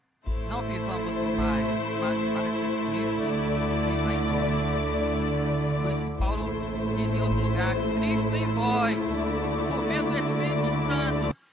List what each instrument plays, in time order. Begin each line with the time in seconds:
0.26 double bass section A1, cello section A2, viola section A3, violin section E4 C5, taiko, triangle
1.38 taiko
3.23 double bass section D2, cello section D3, violin section D5
6.19 double bass section A1, cello section A2, viola section A3, violin section E4 C5, taiko
7.30 taiko
9.15 double bass section D2, cello section D3, violin section D5